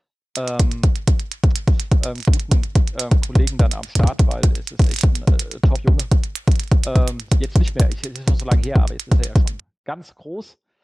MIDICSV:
0, 0, Header, 1, 2, 480
1, 0, Start_track
1, 0, Tempo, 480000
1, 356, Time_signature, 4, 2, 24, 8
1, 9601, End_track
2, 0, Start_track
2, 0, Title_t, "Drums"
2, 356, Note_on_c, 9, 42, 64
2, 456, Note_off_c, 9, 42, 0
2, 476, Note_on_c, 9, 42, 39
2, 576, Note_off_c, 9, 42, 0
2, 595, Note_on_c, 9, 36, 94
2, 595, Note_on_c, 9, 42, 91
2, 695, Note_off_c, 9, 36, 0
2, 695, Note_off_c, 9, 42, 0
2, 715, Note_on_c, 9, 42, 39
2, 815, Note_off_c, 9, 42, 0
2, 835, Note_on_c, 9, 42, 64
2, 836, Note_on_c, 9, 36, 107
2, 935, Note_off_c, 9, 42, 0
2, 936, Note_off_c, 9, 36, 0
2, 956, Note_on_c, 9, 42, 39
2, 1056, Note_off_c, 9, 42, 0
2, 1076, Note_on_c, 9, 36, 99
2, 1076, Note_on_c, 9, 42, 90
2, 1176, Note_off_c, 9, 36, 0
2, 1176, Note_off_c, 9, 42, 0
2, 1195, Note_on_c, 9, 42, 40
2, 1295, Note_off_c, 9, 42, 0
2, 1316, Note_on_c, 9, 42, 65
2, 1416, Note_off_c, 9, 42, 0
2, 1436, Note_on_c, 9, 36, 103
2, 1436, Note_on_c, 9, 42, 40
2, 1536, Note_off_c, 9, 36, 0
2, 1536, Note_off_c, 9, 42, 0
2, 1556, Note_on_c, 9, 42, 87
2, 1656, Note_off_c, 9, 42, 0
2, 1675, Note_on_c, 9, 36, 109
2, 1676, Note_on_c, 9, 42, 38
2, 1775, Note_off_c, 9, 36, 0
2, 1776, Note_off_c, 9, 42, 0
2, 1796, Note_on_c, 9, 42, 66
2, 1896, Note_off_c, 9, 42, 0
2, 1915, Note_on_c, 9, 36, 96
2, 1916, Note_on_c, 9, 42, 39
2, 2015, Note_off_c, 9, 36, 0
2, 2016, Note_off_c, 9, 42, 0
2, 2035, Note_on_c, 9, 42, 89
2, 2135, Note_off_c, 9, 42, 0
2, 2155, Note_on_c, 9, 42, 18
2, 2179, Note_off_c, 9, 42, 0
2, 2179, Note_on_c, 9, 42, 21
2, 2203, Note_off_c, 9, 42, 0
2, 2203, Note_on_c, 9, 42, 25
2, 2227, Note_off_c, 9, 42, 0
2, 2227, Note_on_c, 9, 42, 30
2, 2251, Note_off_c, 9, 42, 0
2, 2251, Note_on_c, 9, 42, 33
2, 2275, Note_on_c, 9, 36, 102
2, 2335, Note_off_c, 9, 42, 0
2, 2335, Note_on_c, 9, 42, 64
2, 2375, Note_off_c, 9, 36, 0
2, 2396, Note_off_c, 9, 42, 0
2, 2396, Note_on_c, 9, 42, 39
2, 2496, Note_off_c, 9, 42, 0
2, 2515, Note_on_c, 9, 36, 115
2, 2515, Note_on_c, 9, 42, 90
2, 2615, Note_off_c, 9, 36, 0
2, 2615, Note_off_c, 9, 42, 0
2, 2635, Note_on_c, 9, 42, 38
2, 2735, Note_off_c, 9, 42, 0
2, 2755, Note_on_c, 9, 36, 100
2, 2755, Note_on_c, 9, 42, 63
2, 2855, Note_off_c, 9, 36, 0
2, 2855, Note_off_c, 9, 42, 0
2, 2875, Note_on_c, 9, 42, 39
2, 2975, Note_off_c, 9, 42, 0
2, 2994, Note_on_c, 9, 42, 92
2, 3094, Note_off_c, 9, 42, 0
2, 3114, Note_on_c, 9, 42, 38
2, 3115, Note_on_c, 9, 36, 101
2, 3214, Note_off_c, 9, 42, 0
2, 3215, Note_off_c, 9, 36, 0
2, 3234, Note_on_c, 9, 42, 66
2, 3334, Note_off_c, 9, 42, 0
2, 3354, Note_on_c, 9, 42, 40
2, 3355, Note_on_c, 9, 36, 118
2, 3454, Note_off_c, 9, 42, 0
2, 3455, Note_off_c, 9, 36, 0
2, 3474, Note_on_c, 9, 42, 88
2, 3574, Note_off_c, 9, 42, 0
2, 3594, Note_on_c, 9, 42, 38
2, 3595, Note_on_c, 9, 36, 99
2, 3694, Note_off_c, 9, 42, 0
2, 3695, Note_off_c, 9, 36, 0
2, 3714, Note_on_c, 9, 42, 66
2, 3814, Note_off_c, 9, 42, 0
2, 3834, Note_on_c, 9, 42, 40
2, 3934, Note_off_c, 9, 42, 0
2, 3954, Note_on_c, 9, 36, 47
2, 3954, Note_on_c, 9, 42, 92
2, 3994, Note_off_c, 9, 36, 0
2, 3994, Note_on_c, 9, 36, 67
2, 4035, Note_off_c, 9, 36, 0
2, 4035, Note_on_c, 9, 36, 82
2, 4054, Note_off_c, 9, 42, 0
2, 4074, Note_on_c, 9, 42, 39
2, 4135, Note_off_c, 9, 36, 0
2, 4173, Note_off_c, 9, 42, 0
2, 4194, Note_on_c, 9, 42, 66
2, 4195, Note_on_c, 9, 36, 114
2, 4294, Note_off_c, 9, 42, 0
2, 4295, Note_off_c, 9, 36, 0
2, 4314, Note_on_c, 9, 42, 38
2, 4414, Note_off_c, 9, 42, 0
2, 4433, Note_on_c, 9, 42, 90
2, 4435, Note_on_c, 9, 36, 104
2, 4533, Note_off_c, 9, 42, 0
2, 4535, Note_off_c, 9, 36, 0
2, 4554, Note_on_c, 9, 42, 39
2, 4654, Note_off_c, 9, 42, 0
2, 4674, Note_on_c, 9, 42, 62
2, 4774, Note_off_c, 9, 42, 0
2, 4794, Note_on_c, 9, 42, 37
2, 4795, Note_on_c, 9, 36, 104
2, 4818, Note_off_c, 9, 42, 0
2, 4818, Note_on_c, 9, 42, 29
2, 4842, Note_off_c, 9, 42, 0
2, 4842, Note_on_c, 9, 42, 23
2, 4865, Note_off_c, 9, 42, 0
2, 4865, Note_on_c, 9, 42, 20
2, 4889, Note_off_c, 9, 42, 0
2, 4889, Note_on_c, 9, 42, 16
2, 4895, Note_off_c, 9, 36, 0
2, 4914, Note_off_c, 9, 42, 0
2, 4914, Note_on_c, 9, 42, 40
2, 4938, Note_off_c, 9, 42, 0
2, 4938, Note_on_c, 9, 42, 50
2, 4962, Note_off_c, 9, 42, 0
2, 4962, Note_on_c, 9, 42, 60
2, 4986, Note_off_c, 9, 42, 0
2, 4986, Note_on_c, 9, 42, 67
2, 5010, Note_off_c, 9, 42, 0
2, 5010, Note_on_c, 9, 42, 78
2, 5035, Note_on_c, 9, 36, 114
2, 5110, Note_off_c, 9, 42, 0
2, 5135, Note_off_c, 9, 36, 0
2, 5154, Note_on_c, 9, 42, 63
2, 5254, Note_off_c, 9, 42, 0
2, 5274, Note_on_c, 9, 42, 39
2, 5275, Note_on_c, 9, 36, 106
2, 5374, Note_off_c, 9, 42, 0
2, 5375, Note_off_c, 9, 36, 0
2, 5394, Note_on_c, 9, 42, 87
2, 5494, Note_off_c, 9, 42, 0
2, 5514, Note_on_c, 9, 42, 39
2, 5614, Note_off_c, 9, 42, 0
2, 5635, Note_on_c, 9, 36, 108
2, 5735, Note_off_c, 9, 36, 0
2, 5755, Note_on_c, 9, 42, 38
2, 5855, Note_off_c, 9, 42, 0
2, 5875, Note_on_c, 9, 36, 123
2, 5975, Note_off_c, 9, 36, 0
2, 5995, Note_on_c, 9, 42, 90
2, 6095, Note_off_c, 9, 42, 0
2, 6115, Note_on_c, 9, 36, 102
2, 6115, Note_on_c, 9, 42, 61
2, 6215, Note_off_c, 9, 36, 0
2, 6215, Note_off_c, 9, 42, 0
2, 6236, Note_on_c, 9, 42, 38
2, 6336, Note_off_c, 9, 42, 0
2, 6355, Note_on_c, 9, 42, 84
2, 6455, Note_off_c, 9, 42, 0
2, 6476, Note_on_c, 9, 36, 104
2, 6476, Note_on_c, 9, 42, 34
2, 6515, Note_off_c, 9, 42, 0
2, 6515, Note_on_c, 9, 42, 29
2, 6556, Note_off_c, 9, 42, 0
2, 6556, Note_on_c, 9, 42, 23
2, 6576, Note_off_c, 9, 36, 0
2, 6596, Note_off_c, 9, 42, 0
2, 6596, Note_on_c, 9, 42, 61
2, 6636, Note_off_c, 9, 42, 0
2, 6636, Note_on_c, 9, 42, 16
2, 6676, Note_off_c, 9, 42, 0
2, 6676, Note_on_c, 9, 42, 12
2, 6715, Note_off_c, 9, 42, 0
2, 6715, Note_on_c, 9, 36, 110
2, 6715, Note_on_c, 9, 42, 36
2, 6815, Note_off_c, 9, 36, 0
2, 6815, Note_off_c, 9, 42, 0
2, 6835, Note_on_c, 9, 42, 86
2, 6935, Note_off_c, 9, 42, 0
2, 6956, Note_on_c, 9, 36, 98
2, 6956, Note_on_c, 9, 42, 38
2, 7056, Note_off_c, 9, 36, 0
2, 7056, Note_off_c, 9, 42, 0
2, 7076, Note_on_c, 9, 42, 63
2, 7176, Note_off_c, 9, 42, 0
2, 7196, Note_on_c, 9, 42, 36
2, 7296, Note_off_c, 9, 42, 0
2, 7316, Note_on_c, 9, 36, 112
2, 7316, Note_on_c, 9, 42, 82
2, 7416, Note_off_c, 9, 36, 0
2, 7416, Note_off_c, 9, 42, 0
2, 7436, Note_on_c, 9, 42, 37
2, 7536, Note_off_c, 9, 42, 0
2, 7556, Note_on_c, 9, 36, 120
2, 7556, Note_on_c, 9, 42, 61
2, 7656, Note_off_c, 9, 36, 0
2, 7656, Note_off_c, 9, 42, 0
2, 7676, Note_on_c, 9, 42, 37
2, 7776, Note_off_c, 9, 42, 0
2, 7796, Note_on_c, 9, 36, 107
2, 7796, Note_on_c, 9, 42, 89
2, 7896, Note_off_c, 9, 36, 0
2, 7896, Note_off_c, 9, 42, 0
2, 7916, Note_on_c, 9, 42, 37
2, 8016, Note_off_c, 9, 42, 0
2, 8036, Note_on_c, 9, 42, 60
2, 8136, Note_off_c, 9, 42, 0
2, 8156, Note_on_c, 9, 42, 37
2, 8256, Note_off_c, 9, 42, 0
2, 8275, Note_on_c, 9, 36, 96
2, 8276, Note_on_c, 9, 42, 84
2, 8375, Note_off_c, 9, 36, 0
2, 8376, Note_off_c, 9, 42, 0
2, 8396, Note_on_c, 9, 42, 37
2, 8496, Note_off_c, 9, 42, 0
2, 8515, Note_on_c, 9, 36, 114
2, 8516, Note_on_c, 9, 42, 57
2, 8615, Note_off_c, 9, 36, 0
2, 8616, Note_off_c, 9, 42, 0
2, 8636, Note_on_c, 9, 42, 35
2, 8736, Note_off_c, 9, 42, 0
2, 8755, Note_on_c, 9, 36, 104
2, 8855, Note_off_c, 9, 36, 0
2, 8876, Note_on_c, 9, 42, 37
2, 8976, Note_off_c, 9, 42, 0
2, 8996, Note_on_c, 9, 42, 60
2, 9096, Note_off_c, 9, 42, 0
2, 9115, Note_on_c, 9, 36, 102
2, 9116, Note_on_c, 9, 42, 38
2, 9215, Note_off_c, 9, 36, 0
2, 9216, Note_off_c, 9, 42, 0
2, 9236, Note_on_c, 9, 42, 80
2, 9336, Note_off_c, 9, 42, 0
2, 9355, Note_on_c, 9, 36, 108
2, 9356, Note_on_c, 9, 42, 34
2, 9455, Note_off_c, 9, 36, 0
2, 9456, Note_off_c, 9, 42, 0
2, 9475, Note_on_c, 9, 42, 60
2, 9575, Note_off_c, 9, 42, 0
2, 9601, End_track
0, 0, End_of_file